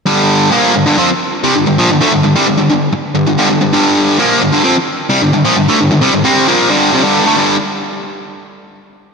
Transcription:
\new Staff \with { instrumentName = "Distorted electric guitar" } { \clef bass \time 4/4 \key c \major \tempo 4 = 131 <g, d g>4 <bes, f bes>8 <g, d>16 <g, d>16 <f c'>16 r8. <c g>16 <g, d>16 <g, d>16 <bes, f>16 | <g, d>16 <d a>16 <g, d>16 <g, d>16 <c g>16 <g, d>16 <g, d>16 <g, d>8 r8 <g, d>16 <g, d>16 <g, d>16 <g, d>16 <g, d>16 | <g, d g>4 <bes, f bes>8 <g, d>16 <g, d>16 <f c'>16 r8. <c g>16 <g, d>16 <g, d>16 <bes, f>16 | <g, d>16 <d a>16 <g, d>16 <g, d>16 <c g>16 <g, d>16 <c g c'>8 <bes, f bes>8 <g, d g>8 <f, c>16 <g, d g>8 <d a>16 |
<g, d g>8 r2. r8 | }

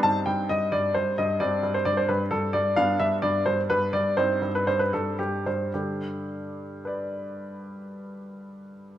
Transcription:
<<
  \new Staff \with { instrumentName = "Grand piano" } { \time 3/4 \key g \major \tempo 4 = 123 << { <c' ees'>2. | <c' d'>2. | <b d'>2. | <c' ees'>2. |
r2 <b' d''>4~ | <b' d''>2. | } \\ { a''8 g''8 ees''8 d''8 c''8 ees''8 | d''8. c''16 d''16 c''16 b'8 a'8 d''8 | f''8 e''8 d''8 c''8 b'8 d''8 | c''8. b'16 c''16 b'16 a'8 g'8 c''8 |
g'2.~ | g'2. | } >> }
  \new Staff \with { instrumentName = "Grand piano" } { \clef bass \time 3/4 \key g \major g,8 g,8 g,8 g,8 g,8 g,8 | g,8 g,8 g,8 g,8 g,8 g,8 | g,8 g,8 g,8 g,8 g,8 g,8 | g,8 g,8 g,8 g,8 g,8 g,8 |
<g, d>2.~ | <g, d>2. | }
>>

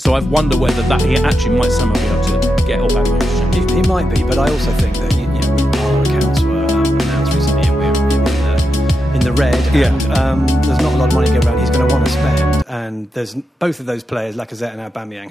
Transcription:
<<
  \new Staff \with { instrumentName = "Analog synth lead" } { \time 4/4 \key e \major \tempo 4 = 95 r4 fis'8 a'8 b'8 b'8 cis''4 | b'8 gis'4 fis'4. r4 | r4 gis'8 fis'8 e'8 e'4 gis'8 | gis'4. r2 r8 |
r4 fis'8 a'8 b'8 b'8 cis''4 | }
  \new Staff \with { instrumentName = "Analog synth pad" } { \time 4/4 \key e \major << { <fis b b'>1~ | <fis b b'>1 | <gis cis' cis''>1~ | <gis cis' cis''>1 |
<a d' fis''>1 | } \\ { e'1~ | e'1~ | e'1~ | e'1 |
fis'1 | } >> }
  \new Staff \with { instrumentName = "Synth arpeggio sound" } { \clef bass \time 4/4 \key e \major e16 fis16 b16 e'16 fis'16 e16 fis16 b16 e16 fis16 b16 e'16 fis'16 e16 fis16 b16 | e16 fis16 b16 e'16 fis'16 e16 fis16 b16 e16 fis16 b16 e'16 fis'16 e16 fis16 b16 | cis16 e16 gis16 cis'16 e'16 cis16 e16 gis16 cis16 e16 gis16 cis'16 e'16 cis16 e16 gis16 | cis16 e16 gis16 cis'16 e'16 cis16 e16 gis16 cis16 e16 gis16 cis'16 e'16 cis16 e16 gis16 |
d16 fis16 a16 d'16 fis'16 d16 fis16 a16 d16 fis16 a16 d'16 fis'16 d16 fis16 a16 | }
  \new Staff \with { instrumentName = "Analog synth bass" } { \clef bass \time 4/4 \key e \major e,,1~ | e,,1 | cis,1~ | cis,1 |
d,1 | }
  \new DrumStaff \with { instrumentName = "Drums" } \drummode { \time 4/4 <hh bd>8 hh16 hh16 <hh sn>8 hh16 hh16 <hh bd>8 hh16 hh16 <hh sn>8 hh16 hh16 | <hh bd>8 hh16 hh16 <hh sn>8 <hh bd>16 hh16 <hh bd>8 <hh bd>16 hh16 <hh sn>8 <hh bd>16 hh16 | <hh bd>8 hh16 hh16 <hh sn>8 hh16 hh16 <hh bd>8 hh16 hh16 <hh sn>8 hh16 hh16 | <hh bd>8 hh16 hh16 <hh sn>8 <hh bd>16 hh16 <hh bd>8 <hh bd>16 hh16 <hh sn>8 <hh bd>16 hh16 |
<hh bd>8 hh16 hh16 <hh sn>8 hh16 hh16 <hh bd>8 hh16 hh16 <hh sn>8 hh16 hh16 | }
>>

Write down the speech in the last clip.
So I wonder whether that he actually might somehow be able to get Aubameyang to change. He, he might be, but I also think that you, you know we, our accounts were um, announced recently, and we're you know, in the in the red. Yeah. And um, there's not a lot of money going around. He's going to want to spend, and there's both of those players, Lacazette and Aubameyang,